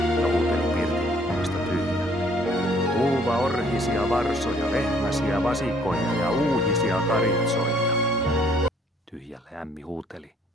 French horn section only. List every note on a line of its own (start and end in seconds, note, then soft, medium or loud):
0.00 0.55 F4 medium
0.55 0.92 D#4 medium
0.92 1.30 F4 medium
1.31 2.08 D#4 medium
2.09 2.47 F4 medium
2.46 2.65 F#4 medium
2.66 2.85 A#4 medium
2.85 3.04 G#4 medium
3.04 3.23 F4 medium
3.23 3.61 F#4 medium
3.62 4.36 F4 medium
4.38 5.13 D#4 medium
5.15 5.53 C#4 medium
5.92 6.10 A#4 medium
6.12 6.31 C5 medium
6.32 7.09 A#4 medium
7.08 7.46 C5 medium
7.47 8.25 C#5 medium
8.24 8.63 A#4 medium
8.64 8.68 C5 loud